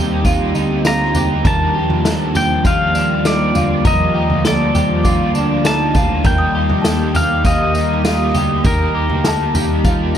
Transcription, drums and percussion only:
0.25 kick, floor tom, tambourine
0.55 tambourine
0.85 snare, tambourine
1.15 floor tom, tambourine
1.45 kick, floor tom, tambourine
1.90 floor tom
2.05 snare, tambourine
2.35 floor tom, tambourine
2.65 kick, floor tom, tambourine
2.95 tambourine
3.25 snare, tambourine
3.55 floor tom, tambourine
3.85 kick, floor tom, tambourine
4.30 floor tom
4.45 snare, tambourine
4.75 floor tom, tambourine
5.05 kick, floor tom, tambourine
5.35 tambourine
5.65 snare, tambourine
5.95 kick, floor tom, tambourine
6.25 kick, floor tom, tambourine
6.70 floor tom
6.84 snare, tambourine
7.15 floor tom, tambourine
7.45 kick, floor tom, tambourine
7.75 tambourine
8.05 snare, tambourine
8.34 floor tom, tambourine
8.65 kick, floor tom, tambourine
9.10 floor tom
9.24 snare, tambourine
9.55 floor tom, tambourine
9.85 kick, floor tom, tambourine

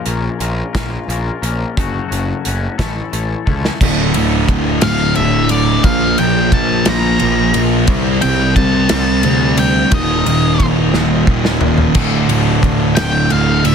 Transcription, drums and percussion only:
0.06 closed hi-hat
0.40 closed hi-hat
0.75 kick, snare, closed hi-hat
1.10 closed hi-hat
1.43 closed hi-hat
1.77 kick, closed hi-hat
2.12 closed hi-hat
2.45 closed hi-hat
2.79 kick, snare, closed hi-hat
3.13 closed hi-hat
3.47 kick
3.65 snare
3.81 kick, crash
4.14 ride
4.48 kick, ride
4.81 snare, ride
5.15 ride
5.49 ride
5.84 kick, ride
6.18 ride
6.52 kick, ride
6.85 snare, ride
7.19 ride
7.54 ride
7.87 kick, ride
8.22 ride
8.56 kick, ride
8.89 snare, ride
9.23 ride
9.57 ride
9.91 kick, ride
10.26 ride
10.60 kick, ride
10.94 snare
11.27 kick
11.45 snare
11.61 floor tom
11.78 floor tom
11.94 kick, crash
12.29 ride
12.63 kick, ride
12.96 snare, ride
13.30 ride
13.65 ride

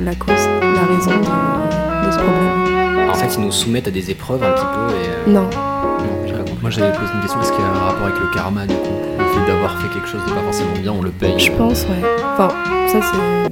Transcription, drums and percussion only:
0.12 ride
0.28 ride
0.75 hi-hat pedal, ride
0.91 snare
1.07 snare
1.23 snare, ride
1.55 kick
1.71 hi-hat pedal, ride
2.03 ride
2.18 ride
2.66 hi-hat pedal, ride
3.13 ride
3.61 hi-hat pedal, ride
4.09 ride
4.56 hi-hat pedal, ride
4.88 snare, ride
5.04 ride
5.52 hi-hat pedal, ride
5.83 kick
5.99 ride
6.47 hi-hat pedal, ride
6.79 ride
6.94 ride
7.42 hi-hat pedal, ride
7.58 snare
7.74 snare
7.90 ride
8.21 kick
8.37 hi-hat pedal, ride
8.69 snare, ride
8.84 ride
9.32 hi-hat pedal, ride
9.80 ride
10.27 hi-hat pedal, ride
10.59 snare, ride
10.75 ride
11.23 hi-hat pedal
11.39 snare
11.54 floor tom
11.70 kick, crash
12.18 hi-hat pedal, ride
12.50 ride
12.65 ride
13.13 hi-hat pedal, ride
13.45 ride

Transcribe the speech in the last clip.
la cause, la raison de, de ce problème. En fait, ils nous soumettent à des épreuves un petit peu et. euh, Non, Non, j'ai pas compris. Moi, j'avais posé une question. Est-ce qu'il y a un rapport avec le karma, du coup? Le fait d'avoir fait quelque chose de pas forcément bien, on le paye. je euh, pense, ouais. Enfin, ça, c'est.